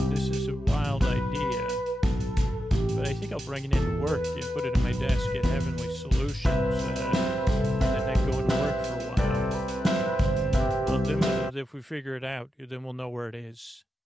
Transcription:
Already playing: G4
0.00 C2
0.16 closed hi-hat
0.33 closed hi-hat
0.67 A1, kick, closed hi-hat
0.84 closed hi-hat
1.01 B1 B4, kick, closed hi-hat
1.35 B4, closed hi-hat
1.52 closed hi-hat
1.69 closed hi-hat
1.86 closed hi-hat
2.03 B1 A4, kick, closed hi-hat
2.20 closed hi-hat
2.37 kick, closed hi-hat
2.71 A1 G4, kick, closed hi-hat
2.89 closed hi-hat
3.05 closed hi-hat
3.22 closed hi-hat
3.39 closed hi-hat
3.56 closed hi-hat
3.73 E2 A4, kick, closed hi-hat
4.07 B4, closed hi-hat
4.24 closed hi-hat
4.41 B4, closed hi-hat
4.59 closed hi-hat
4.75 B1, kick, closed hi-hat
4.93 closed hi-hat
5.09 B4, kick, closed hi-hat
5.27 closed hi-hat
5.43 E2 B4, kick, closed hi-hat
5.60 closed hi-hat
5.78 closed hi-hat
5.95 closed hi-hat
6.11 B1, kick, closed hi-hat
6.28 closed hi-hat
6.45 C2 C3 G3 C4 E4 B4 E5, kick, closed hi-hat
6.79 B4, closed hi-hat
6.96 closed hi-hat
7.13 C4 B4 E5, snare, closed hi-hat
7.47 C2 A4, kick, closed hi-hat
7.64 closed hi-hat
7.80 C4 B4 E5, kick, closed hi-hat
7.98 closed hi-hat
8.15 B1 G4, kick, closed hi-hat
8.32 closed hi-hat
8.49 C4 B4 E5, snare, closed hi-hat
8.66 closed hi-hat
8.84 closed hi-hat
9.00 closed hi-hat
9.17 C2 C3 A3 C4 A4 B4 D5, kick, closed hi-hat
9.34 closed hi-hat
9.51 B4, closed hi-hat
9.68 closed hi-hat
9.85 C4 B4 E5, snare, closed hi-hat
10.19 G1, kick, closed hi-hat
10.23 C5
10.36 closed hi-hat
10.53 C4 B4 E5, kick, closed hi-hat
10.58 G4
10.70 closed hi-hat
10.87 C2, closed hi-hat
11.05 closed hi-hat
11.21 C4 B4 E5, snare, closed hi-hat

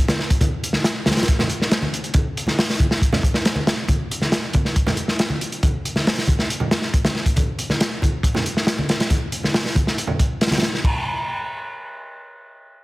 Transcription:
0.08 snare, closed hi-hat, high conga
0.19 snare
0.30 kick, closed hi-hat
0.41 kick, closed hi-hat, high conga
0.64 closed hi-hat
0.73 snare, high conga
0.84 snare, closed hi-hat
1.06 snare, closed hi-hat, high conga
1.11 snare, closed hi-hat
1.17 snare, closed hi-hat
1.23 snare, closed hi-hat
1.28 kick, closed hi-hat
1.39 snare, high conga, low conga
1.49 closed hi-hat
1.62 snare
1.71 snare, closed hi-hat
1.82 high conga
1.94 closed hi-hat
2.04 closed hi-hat
2.14 kick, closed hi-hat, high conga
2.37 closed hi-hat
2.46 snare, high conga
2.58 snare, open hi-hat
2.70 snare
2.80 kick, closed hi-hat, high conga
2.91 snare
3.02 kick, closed hi-hat
3.12 snare, high conga, low conga
3.23 kick, closed hi-hat
3.34 snare
3.45 snare, closed hi-hat
3.56 high conga
3.67 snare, closed hi-hat
3.88 kick, closed hi-hat, high conga
4.11 closed hi-hat
4.21 snare, high conga
4.32 snare, closed hi-hat
4.53 kick, closed hi-hat, high conga
4.65 snare
4.76 kick, closed hi-hat
4.87 snare, high conga, low conga
4.97 closed hi-hat
5.08 snare
5.19 snare, closed hi-hat
5.30 high conga
5.41 closed hi-hat
5.52 closed hi-hat
5.63 kick, closed hi-hat, high conga
5.85 closed hi-hat
5.96 snare, high conga
6.07 snare, open hi-hat
6.18 snare
6.27 kick, closed hi-hat, high conga
6.39 snare
6.50 closed hi-hat
6.60 high conga, low conga
6.71 snare, closed hi-hat
6.82 snare
6.94 kick, closed hi-hat
7.04 snare, closed hi-hat, high conga
7.16 snare
7.26 kick, closed hi-hat
7.36 kick, closed hi-hat, high conga
7.59 closed hi-hat
7.70 snare, high conga
7.81 snare, closed hi-hat
8.02 kick, closed hi-hat, high conga
8.23 kick, closed hi-hat
8.34 snare, high conga, low conga
8.46 closed hi-hat
8.57 snare
8.67 snare, closed hi-hat
8.79 high conga
8.89 snare, closed hi-hat
9.00 snare, closed hi-hat
9.10 kick, closed hi-hat, high conga
9.32 closed hi-hat
9.43 snare, high conga
9.54 snare, open hi-hat
9.65 snare
9.75 kick, closed hi-hat, high conga
9.87 snare
9.98 closed hi-hat
10.07 high conga, low conga
10.19 kick, closed hi-hat
10.41 snare, closed hi-hat
10.46 snare, closed hi-hat
10.51 snare, closed hi-hat, high conga
10.57 snare, closed hi-hat
10.62 snare, closed hi-hat
10.74 snare
10.84 kick, crash

